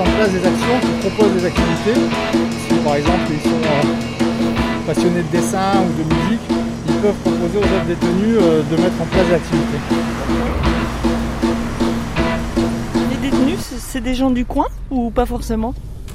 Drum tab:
CC |--------|x-------|--------|--------|
RD |xxxxxxxx|-xxxxxxx|xxxxxxx-|--------|
HH |--------|--------|--------|o-o-o-o-|
SD |o-o-o-o-|o-o-o-o-|o-o-o-oo|o-o-o-o-|
FT |--------|--------|--------|--------|
BD |o-------|o-------|o-------|o-------|

CC |--------|--------|--------|--------|
RD |--------|--------|--------|--------|
HH |o-o-o-o-|o-o-o-o-|o-o-o---|o-o-o-o-|
SD |o-o-o-o-|o-o-o-o-|o-o-o-o-|o-o-o-o-|
FT |--------|--------|-------o|--------|
BD |o-------|o-------|o-------|o-------|

CC |--------|
RD |--------|
HH |o-o-o-o-|
SD |o-o-o-o-|
FT |--------|
BD |o-------|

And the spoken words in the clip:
en place des actions, qui proposent des activités. Si par exemple ils sont euh, passionnés de dessin ou de musique, ils peuvent proposer aux autres détenus euh, de mettre en place des activités. Les détenus, c'est des gens du coin ou pas forcément?